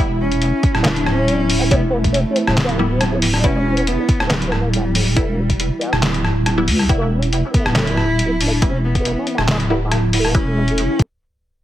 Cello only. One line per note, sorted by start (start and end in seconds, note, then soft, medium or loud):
0.21 0.81 C#4 loud
0.85 1.08 D4 loud
1.07 1.71 C#4 loud
1.71 1.81 B3 loud
1.93 2.59 A3 loud
2.58 3.22 B3 medium
3.44 3.88 C#4 loud
3.87 4.29 B3 loud
4.30 6.42 G3 loud
7.55 7.78 B3 loud
7.76 8.43 E4 loud
8.41 8.64 D4 loud
8.63 8.83 C#4 loud
8.84 9.66 B3 medium
10.35 11.01 C#4 loud